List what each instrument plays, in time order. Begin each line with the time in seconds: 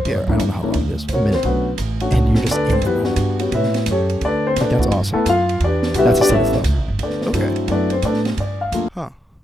0.05 upright bass F#2, grand piano C#5, kick, ride
0.28 grand piano A#3 C#4 D4 E4, kick
0.39 upright bass E2, kick, hi-hat pedal, ride
0.63 grand piano A#3 C#4 D4 E4, muted upright bass stroke
0.74 upright bass D2, kick, ride
1.08 upright bass C#2, grand piano C5, kick, hi-hat pedal, ride
1.13 grand piano C#4 F#4 A#4 C#5
1.31 grand piano C4 C5, snare
1.43 upright bass B1, grand piano A3 B3 C#4 D4 F#4 B4, kick, ride
1.78 upright bass A1, kick, hi-hat pedal, ride
2.00 grand piano A3 C#4 D4 F#4, ride
2.12 upright bass C#2, kick, ride
2.25 upright bass B1
2.35 upright bass A1, snare
2.46 upright bass D2, kick, snare, hi-hat pedal, ride
2.51 grand piano D4 A4 B4 D5
2.70 grand piano C4 C5, kick, ride
2.81 upright bass E2, kick, ride
2.86 grand piano B3 E4 G4 B4
3.04 grand piano G3 B3 D4 F#4, snare
3.16 upright bass G2, kick, hi-hat pedal, ride
3.39 grand piano G3 B3 C#4 F#4, ride
3.52 upright bass A2, grand piano E4 B4 C#5 E5, kick, ride
3.63 snare
3.74 snare, ride
3.86 upright bass F#2, kick, hi-hat pedal, ride
3.91 grand piano C#4 G4 A4 C#5
4.10 ride
4.21 upright bass D2, grand piano D4 D5, kick, ride
4.25 grand piano A4 B4
4.47 grand piano C4 C5
4.56 upright bass A2, kick, snare, hi-hat pedal, ride
4.61 grand piano D4 A4 B4 D5
4.79 grand piano A3 B3 E4 F#4, muted upright bass stroke, kick
4.91 upright bass G2, kick, ride
5.13 grand piano A3 B3 E4 A4, muted upright bass stroke
5.26 upright bass F#2, grand piano F4 F5, kick, hi-hat pedal, ride
5.49 ride
5.60 upright bass E2, kick, ride
5.64 grand piano D4 G4 B4 D5
5.83 snare
5.94 upright bass B1, grand piano G3 B3 D4 F#4 E5, kick, hi-hat pedal, ride
5.98 grand piano E4 G4 B4
6.17 grand piano D4 D5, muted upright bass stroke, ride
6.22 grand piano G4 B4
6.29 upright bass A1, grand piano G3 B3 C#4 E4, kick, ride
6.34 grand piano E4 A4 C#5 E5
6.52 snare
6.64 upright bass C#2, kick, hi-hat pedal, ride
6.77 upright bass A1
6.88 upright bass G1
6.99 upright bass D2, kick, ride
7.03 grand piano D4 A4 B4 D5
7.10 snare
7.22 snare
7.33 upright bass G2, grand piano F#3 A3 D4 E4, kick, hi-hat pedal, ride
7.38 grand piano C4 C5
7.56 ride
7.68 upright bass F#2, grand piano F#3 A3 B3 D4 E4 A4 D5, kick, ride
7.72 grand piano B4
7.90 grand piano C4 C5, ride
8.02 upright bass A2, grand piano D4 A4 B4 D5, kick, hi-hat pedal, ride
8.14 snare
8.25 snare, ride
8.37 upright bass G2, grand piano D5, kick, ride
8.61 grand piano F5
8.72 upright bass F2, grand piano A3 A#3 D4 F4, kick, hi-hat pedal, ride